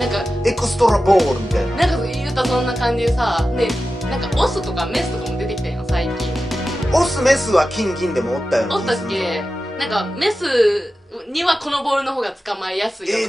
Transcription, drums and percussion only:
0.26 closed hi-hat medium
0.57 closed hi-hat medium
0.89 kick medium
0.89 closed hi-hat medium
1.19 snare loud
1.19 closed hi-hat medium
1.19 tambourine medium
1.51 kick loud
1.51 closed hi-hat medium
1.82 kick loud
1.82 closed hi-hat loud
2.14 closed hi-hat medium
2.30 closed hi-hat medium
2.45 snare loud
2.45 closed hi-hat medium
2.45 tambourine medium
2.76 closed hi-hat medium
3.07 kick loud
3.07 closed hi-hat medium
3.38 kick medium
3.38 closed hi-hat medium
3.70 snare loud
3.70 closed hi-hat medium
3.70 tambourine medium
4.01 closed hi-hat medium
4.32 kick loud
4.32 closed hi-hat medium
4.64 closed hi-hat medium
4.80 closed hi-hat medium
4.95 snare loud
4.95 closed hi-hat medium
4.95 tambourine medium
5.26 closed hi-hat medium
5.58 closed hi-hat medium
5.89 kick medium
5.89 closed hi-hat medium
6.20 snare medium
6.20 closed hi-hat medium
6.36 snare medium
6.51 snare medium
6.51 closed hi-hat medium
6.67 snare loud
6.83 kick loud
6.83 floor tom loud

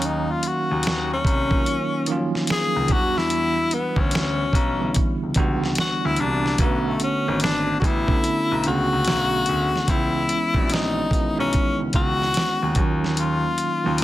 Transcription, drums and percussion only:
0.02 closed hi-hat medium
0.43 closed hi-hat medium
0.83 closed hi-hat medium
0.87 snare medium
1.25 kick loud
1.25 closed hi-hat medium
1.51 kick medium
1.66 closed hi-hat medium
2.06 closed hi-hat medium
2.35 snare soft
2.47 snare loud
2.47 closed hi-hat medium
2.88 kick medium
2.88 closed hi-hat medium
3.18 snare soft
3.30 closed hi-hat medium
3.71 closed hi-hat medium
3.96 kick medium
4.11 closed hi-hat medium
4.15 snare loud
4.53 kick medium
4.53 closed hi-hat medium
4.94 kick medium
4.94 closed hi-hat medium
5.34 kick medium
5.34 closed hi-hat medium
5.64 snare soft
5.75 snare loud
5.75 closed hi-hat medium
6.16 closed hi-hat medium
6.46 snare soft
6.58 kick loud
6.58 closed hi-hat medium
7.00 closed hi-hat medium
7.40 closed hi-hat medium
7.44 snare loud
7.82 kick loud
7.82 closed hi-hat medium
8.08 kick medium
8.24 closed hi-hat medium
8.64 closed hi-hat medium
9.05 snare loud
9.05 closed hi-hat medium
9.46 closed hi-hat medium
9.76 snare soft
9.88 kick medium
9.88 closed hi-hat medium
10.29 closed hi-hat medium
10.54 kick medium
10.70 closed hi-hat medium
10.74 snare loud
11.11 kick loud
11.11 closed hi-hat medium
11.53 kick medium
11.53 closed hi-hat medium
11.93 kick medium
11.93 closed hi-hat medium
12.22 snare soft
12.34 snare loud
12.34 closed hi-hat medium
12.75 kick medium
12.75 closed hi-hat medium
13.04 snare soft
13.17 closed hi-hat medium
13.58 closed hi-hat medium
13.98 closed hi-hat medium

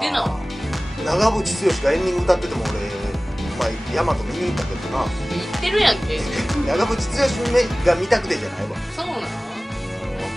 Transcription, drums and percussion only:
0.25 kick loud
0.25 closed hi-hat medium
0.25 tambourine soft
0.39 closed hi-hat soft
0.49 open hi-hat loud
0.49 tambourine medium
0.62 closed hi-hat medium
0.62 tambourine soft
0.62 high conga medium
0.74 kick loud
0.74 clap loud
0.74 closed hi-hat medium
0.87 closed hi-hat soft
0.98 open hi-hat medium
0.98 tambourine medium
1.11 closed hi-hat medium
1.11 tambourine medium
1.22 kick loud
1.22 closed hi-hat medium
1.22 tambourine soft
1.35 closed hi-hat soft
1.35 high conga medium
1.46 open hi-hat loud
1.46 tambourine loud
1.46 low conga loud
1.59 closed hi-hat medium
1.59 tambourine medium
1.70 kick loud
1.70 clap loud
1.70 closed hi-hat medium
1.83 closed hi-hat soft
1.94 open hi-hat medium
1.94 tambourine medium
1.94 high conga medium
2.07 closed hi-hat medium
2.07 tambourine medium
2.18 kick loud
2.18 closed hi-hat medium
2.31 closed hi-hat soft
2.42 open hi-hat loud
2.42 tambourine medium
2.55 kick medium
2.55 closed hi-hat medium
2.55 tambourine medium
2.55 high conga medium
2.66 kick loud
2.66 clap loud
2.66 closed hi-hat medium
2.79 closed hi-hat soft
2.90 open hi-hat medium
2.90 tambourine loud
3.03 closed hi-hat medium
3.03 tambourine medium
3.14 kick loud
3.14 closed hi-hat medium
3.14 tambourine soft
3.27 closed hi-hat soft
3.27 high conga medium
3.38 open hi-hat loud
3.38 tambourine medium
3.38 low conga medium
3.51 closed hi-hat medium
3.51 tambourine soft
3.62 kick loud
3.62 clap loud
3.62 closed hi-hat medium
3.75 closed hi-hat soft
3.86 open hi-hat medium
3.86 tambourine medium
3.86 high conga medium
3.99 closed hi-hat medium
3.99 tambourine medium
4.10 kick loud
4.10 closed hi-hat medium
4.23 closed hi-hat soft
4.34 open hi-hat loud
4.34 tambourine medium
4.47 closed hi-hat soft
4.47 tambourine soft
4.47 high conga medium
4.58 kick loud
4.58 clap loud
4.58 closed hi-hat medium
4.58 tambourine soft
4.71 closed hi-hat soft
4.82 open hi-hat loud
4.82 tambourine medium
4.95 closed hi-hat medium
4.95 tambourine medium
5.06 kick loud
5.06 closed hi-hat medium
5.06 tambourine soft
5.19 closed hi-hat soft
5.19 high conga medium
5.30 open hi-hat loud
5.30 tambourine medium
5.30 low conga loud
5.44 closed hi-hat medium
5.44 tambourine medium
5.54 kick loud
5.54 clap loud
5.54 closed hi-hat medium
5.67 closed hi-hat soft
5.78 open hi-hat medium
5.78 tambourine medium
5.78 high conga loud
5.91 closed hi-hat medium
5.91 tambourine medium
6.02 kick loud
6.02 closed hi-hat soft
6.02 tambourine soft
6.15 closed hi-hat soft
6.26 open hi-hat loud
6.26 tambourine loud
6.39 kick medium
6.39 closed hi-hat soft
6.39 tambourine soft
6.39 high conga loud
6.50 kick loud
6.50 clap loud
6.50 closed hi-hat soft
6.63 closed hi-hat soft
6.74 open hi-hat medium
6.74 tambourine medium
6.87 closed hi-hat soft
6.87 tambourine soft
6.98 kick loud
6.98 closed hi-hat medium
6.98 tambourine soft
7.11 closed hi-hat soft
7.11 high conga medium
7.22 open hi-hat loud
7.22 tambourine medium
7.22 low conga loud
7.35 closed hi-hat soft
7.35 tambourine soft
7.46 kick loud
7.46 clap loud
7.46 closed hi-hat medium
7.59 closed hi-hat soft
7.70 kick loud
7.70 crash medium
7.70 tambourine loud
7.70 high conga loud
7.83 tambourine soft

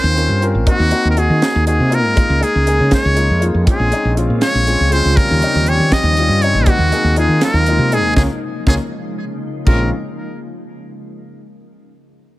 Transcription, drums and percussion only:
0.17 closed hi-hat medium
0.42 closed hi-hat soft
0.67 kick loud
0.67 closed hi-hat medium
0.91 closed hi-hat medium
1.17 closed hi-hat medium
1.42 snare loud
1.42 closed hi-hat medium
1.67 closed hi-hat medium
1.92 closed hi-hat medium
2.17 kick loud
2.17 closed hi-hat medium
2.43 closed hi-hat medium
2.67 closed hi-hat medium
2.91 kick medium
2.91 snare loud
2.91 closed hi-hat medium
3.17 closed hi-hat medium
3.42 closed hi-hat medium
3.67 kick loud
3.67 closed hi-hat medium
3.92 closed hi-hat medium
4.17 closed hi-hat medium
4.41 snare loud
4.41 closed hi-hat medium
4.67 closed hi-hat medium
4.92 closed hi-hat medium
5.17 kick loud
5.17 closed hi-hat medium
5.42 closed hi-hat medium
5.66 closed hi-hat medium
5.92 kick medium
5.92 snare loud
5.92 closed hi-hat medium
6.17 closed hi-hat medium
6.42 closed hi-hat medium
6.66 kick loud
6.66 closed hi-hat medium
6.92 closed hi-hat medium
7.16 closed hi-hat medium
7.41 snare loud
7.41 closed hi-hat medium
7.66 closed hi-hat medium
7.92 closed hi-hat medium
8.17 kick medium
8.17 snare loud
8.67 kick loud
8.67 snare medium
9.67 kick loud
9.67 crash medium

